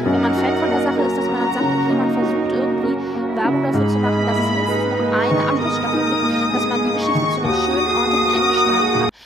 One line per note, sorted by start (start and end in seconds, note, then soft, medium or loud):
0.04 1.87 F#2 medium
0.04 3.75 A#3 medium
0.04 3.75 C#4 soft
0.04 0.99 A#4 medium
0.04 3.75 A#4 soft
0.04 0.97 F#5 medium
0.08 1.00 D#4 medium
0.37 0.86 F#4 soft
0.67 1.16 A#3 soft
0.97 1.47 C#4 medium
0.97 1.90 F#4 medium
0.97 1.47 A#4 medium
0.97 2.37 A#5 medium
1.29 1.78 A#3 soft
1.45 1.92 F#4 medium
1.60 2.09 C#3 soft
1.90 2.40 A#3 medium
1.90 2.85 D#4 medium
1.90 3.76 F#4 medium
2.22 2.71 F#4 medium
2.53 3.01 A#3 soft
2.83 3.30 C#4 medium
2.83 3.32 A#4 medium
3.15 3.62 A#3 soft
3.29 3.75 E4 medium
3.44 3.74 C#3 soft
3.73 5.55 G#2 medium
3.73 7.39 G#3 medium
3.73 4.20 D#4 medium
3.73 4.68 G#4 medium
3.73 7.43 G#4 medium
3.73 7.43 D#5 medium
3.73 5.08 B5 loud
4.05 4.54 D#5 medium
4.19 4.65 E4 medium
4.36 4.85 A#3 soft
4.65 5.59 D#4 medium
4.65 5.16 G#4 medium
4.65 5.59 B4 medium
4.99 5.47 A#3 medium
5.14 5.60 C#6 medium
5.31 5.79 D#3 soft
5.57 6.06 B3 medium
5.57 6.50 A#4 medium
5.57 6.09 A#4 medium
5.57 6.95 D#6 loud
5.93 6.41 D#4 medium
6.04 6.52 A#3 medium
6.22 6.70 A#3 medium
6.51 6.96 B3 medium
6.51 7.43 G#4 medium
6.51 7.01 G#4 medium
6.85 7.32 A#3 medium
6.95 7.40 D#4 medium
6.99 7.43 C#6 medium
7.15 7.44 D#3 medium
7.41 9.09 D#2 medium
7.41 9.09 A#3 medium
7.41 9.09 D#4 medium
7.41 7.87 F#4 medium
7.41 8.34 F#4 medium
7.41 9.09 F#4 medium
7.41 9.09 D#6 loud
7.74 8.22 F#4 medium
7.86 8.34 G#4 medium
8.06 8.53 A#3 medium
8.32 9.09 F#4 medium
8.32 8.83 F#4 medium
8.32 8.80 A#4 medium
8.65 9.09 A#3 medium
8.79 9.09 G#4 medium
8.95 9.09 A#2 medium